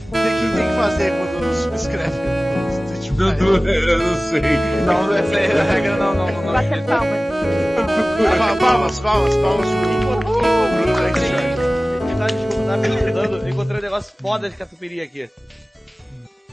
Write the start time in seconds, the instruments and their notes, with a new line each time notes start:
0.09 upright bass C#2, trombone A3
0.14 tenor saxophone E4
0.51 upright bass D#2, grand piano F#3 B3 F#4 A4 C#5, trombone F#3
0.57 tenor saxophone D#4
0.95 upright bass E2, trombone E3
0.99 tenor saxophone C#4
1.38 upright bass D#2, trombone E3, tenor saxophone B3
1.68 trombone C#3, tenor saxophone A3
1.81 upright bass C#2, trombone E3, tenor saxophone C#4
2.12 muted upright bass stroke
2.25 upright bass B1
2.55 grand piano F#3 B3 E4 A4 C#5
2.68 upright bass A1
3.11 upright bass G#1
3.40 grand piano F#3 B3 E4 A4 C#5
3.54 upright bass F#1
3.97 upright bass A1, trombone A3, tenor saxophone E4
4.27 muted upright bass stroke
4.40 upright bass C#2, trombone A3, tenor saxophone E4
4.71 grand piano D#3 A3 G#4 C#5 E5
4.84 upright bass E2, trombone F#3, tenor saxophone D#4
5.13 trombone E3, grand piano E3 A3 D#4 G#4 B4, tenor saxophone C#4
5.26 upright bass F#2
5.69 upright bass A2
5.99 grand piano G#3 C#4 F#4 B4 D#5, muted upright bass stroke
6.14 upright bass F#2
6.43 grand piano G#3 C#4 F#4 B4 D#5
6.56 upright bass G#2
6.85 trombone D#3, tenor saxophone B3
6.99 upright bass A2, trombone E3, tenor saxophone C#4
7.28 trombone F#3, tenor saxophone D#4, muted upright bass stroke
7.41 upright bass F#2, grand piano E3 A3 D#4 G#4 B4, trombone E3, tenor saxophone C#4
7.70 muted upright bass stroke
7.83 upright bass E2, trombone F#3, tenor saxophone D#4
8.16 trombone A3, tenor saxophone E4
8.27 upright bass D#2
8.58 trombone A3, tenor saxophone F#4
8.69 upright bass C#2
9.13 upright bass B1, trombone C#4, tenor saxophone G#4
9.43 grand piano A3 D#4 G#4 C#5 E5
9.55 upright bass A1, trombone A3, tenor saxophone F#4
9.98 upright bass G#1
10.41 upright bass A1, trombone A3, tenor saxophone E4
10.70 grand piano F#3 B3 E4 A4 C#5, muted upright bass stroke
10.85 upright bass B1, trombone F#3, tenor saxophone D#4
11.13 trombone E3, grand piano F#3 B3 E4 A4 C#5, tenor saxophone C#4
11.27 upright bass C#2
11.57 trombone E3, tenor saxophone B3
11.71 upright bass E2
11.99 trombone C3, tenor saxophone A3, grand piano A3 C4 D#4 F#4 A4
12.13 upright bass G#2
12.56 upright bass A2
13.00 upright bass G#2
13.42 upright bass C3